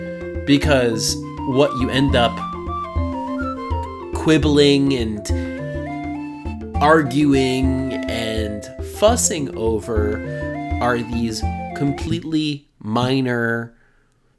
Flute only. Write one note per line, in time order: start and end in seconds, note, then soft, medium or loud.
0.00 0.94 C5 medium
1.22 1.39 C6 medium
1.38 1.53 A#5 medium
1.51 1.69 C6 medium
1.68 1.82 D6 medium
1.80 1.99 C6 medium
1.97 2.10 A#5 medium
2.09 2.42 C6 loud
2.40 2.56 D6 medium
2.55 2.69 C6 medium
2.68 2.86 D6 medium
2.84 3.15 C6 medium
3.13 3.28 A#5 medium
3.27 3.37 C6 loud
3.38 3.45 F6 medium
3.43 3.55 E6 loud
3.56 3.73 C6 medium
3.71 3.86 A#5 medium
3.85 4.04 C6 medium
4.02 4.30 A5 medium
5.29 5.59 C5 medium
5.58 5.88 D5 medium
5.86 6.16 F5 medium
6.15 6.45 A5 medium
6.45 6.52 A5 loud
6.74 6.81 G5 loud
7.05 7.11 F5 medium
7.34 7.66 F5 loud
7.64 8.80 E5 medium
9.96 10.28 C5 medium
10.26 10.56 D5 medium
10.54 10.85 F5 loud
10.83 11.11 A5 loud
11.12 11.18 A5 loud
11.41 11.71 G5 medium
11.70 12.01 F5 medium
12.00 12.07 A5 medium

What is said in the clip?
Because what you end up quibbling and arguing and fussing over are these completely minor